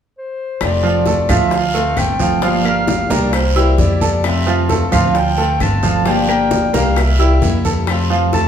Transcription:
0.18 C5
0.61 F1 C3 F3 A3 C4 F4 D5, high bongo, high conga, long guiro, claves
0.83 F3 F4 F5, high conga
1.06 A3 A4 A5, high bongo, high conga, short guiro
1.29 D2 F3 A3 C4 F4 E5 F5, high bongo, high conga, low conga, short guiro, claves
1.51 F5, muted steel-string acoustic guitar stroke, high bongo, high conga, long guiro
1.74 A3 C4 F4 A4 A5, high bongo, high conga
1.96 G1 D3 A3 C4 F4 G5, high bongo, low bongo, high conga, short guiro, claves
2.19 F3 F4 F5, high bongo, high conga, short guiro
2.42 D3 F3 A#3 D4 F4 G4 F5, high bongo, long guiro
2.65 A#3 A#4 F5 A#5, high conga, claves
2.87 high bongo, high conga, short guiro
3.10 C2 F3 A#3 D4 G4 A#4 D5 A#5, high bongo, high conga, short guiro
3.33 C5, muted steel-string acoustic guitar stroke, high bongo, high conga, long guiro, claves
3.56 G3 A#3 E4 G4 E5 E6, high bongo, high conga
3.78 F2 G3 A#3 E4 G4 D5, high bongo, low bongo, high conga, short guiro
4.01 A4 A5, high bongo, high conga, short guiro
4.24 C3 F3 A3 C4 F4 E5, high bongo, high conga, long guiro, claves
4.47 F3 F4 F5, high conga
4.69 A3 A4 A5, high bongo, high conga, short guiro
4.92 D2 F3 A3 C4 F4 F5, high bongo, high conga, low conga, short guiro, claves
5.15 G5, muted steel-string acoustic guitar stroke, high bongo, long guiro
5.37 A3 C4 F4 A4 A5, high bongo, high conga
5.60 G1 D3 A3 C4 F4 A5, high bongo, low bongo, high conga, short guiro, claves
5.83 F3 F4 F5, high bongo, high conga, short guiro
6.05 D3 F3 A#3 D4 F4 G4 F5 G5, high bongo, high conga, long guiro
6.28 A#3 A#4 G5 A#5, high conga, claves
6.51 high bongo, high conga, short guiro
6.73 C2 F3 A#3 D4 G4 A#4 F5 A#5, high bongo, high conga, short guiro
6.96 E5, muted steel-string acoustic guitar stroke, high bongo, high conga, long guiro, claves
7.19 G3 A#3 E4 G4 E5 E6, high bongo, high conga
7.42 F2 G3 A#3 E4 G4, high bongo, low bongo, high conga, short guiro
7.64 A4 A5, high bongo, high conga, short guiro
7.87 C3 F3 A3 C4 F4, high bongo, long guiro, claves
8.10 F3 F4 F5, high conga
8.32 A3 A4 A5, high bongo, high conga, short guiro

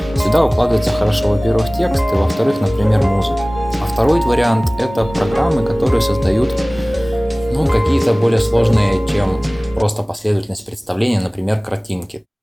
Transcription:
Already playing: G#3 A#3 C#4 G#4 A#4 C#5 D#5 F5
0.00 G#1 C#5, snare
0.14 A#1 C#4 F4 G#4 A#4, kick, closed hi-hat
0.19 D#5 C6
0.51 D#5, kick, closed hi-hat
0.70 A#4, snare
0.86 snare, closed hi-hat, shaker
1.07 snare
1.22 A#1 C#5, closed hi-hat
1.42 F5
1.59 F5, closed hi-hat
1.91 C#4 G#4 C#5, kick, closed hi-hat
1.95 D#5 C6
2.13 D#2 A#4, snare
2.29 G#4, snare, closed hi-hat, shaker
2.50 snare
2.65 A#1 A#4, closed hi-hat
2.83 C#4 G#4 C5 C#5
2.97 C#4 G#4, kick
3.02 F5 C6, closed hi-hat
3.22 closed hi-hat
3.37 G#5, closed hi-hat
3.56 A#4
3.72 snare, closed hi-hat, shaker
3.93 closed hi-hat
4.07 A#1 C#5 A#5, closed hi-hat
4.27 F5
4.44 closed hi-hat
4.63 kick
4.79 C#5, closed hi-hat
4.99 F1 A#4
5.15 G#4 A#4, snare, closed hi-hat, shaker
5.32 C#2 C#4 G#4 C#5, closed hi-hat
5.50 F1 A#4, closed hi-hat
5.70 C#5
5.82 C#4 G#4 C6, closed hi-hat
5.87 A#1 C#5 C6, kick
6.22 C#5, kick, closed hi-hat
6.41 A#4, snare
6.58 C5, snare, closed hi-hat, shaker
6.78 snare
6.93 A#1 A#4 C#5, closed hi-hat
7.13 F5
7.30 closed hi-hat
7.62 C#4 G#4 C#5, kick, closed hi-hat
7.69 C6
7.84 D#2 A#4, snare
8.00 G#4, snare, closed hi-hat, shaker
8.22 snare
8.36 A#1 A#4, closed hi-hat
8.56 C#4 G#4 C5 C#5
8.69 C#4 G#4, kick, closed hi-hat
8.76 C6
8.92 closed hi-hat
9.08 snare, closed hi-hat
9.27 A#4
9.43 snare, closed hi-hat, shaker
9.64 closed hi-hat
9.79 C#5

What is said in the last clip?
Сюда укладывается хорошо, во-первых, текст, и, во-вторых, например, музыка. А второй вариант– это программы, которые создают ну, какие-то более сложные, чем просто последовательность представления, например, картинки.